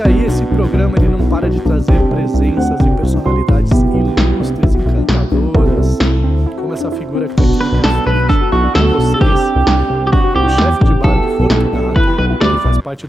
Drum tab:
CC |--------|--------|--------|--------|
SD |--------|--------|--o---o-|--o-----|
BD |o---o---|o---o--o|o---o---|o-------|

CC |x-------|--------|--------|
SD |--o---o-|--o---o-|--o---o-|
BD |o---o---|o---o--o|o---o---|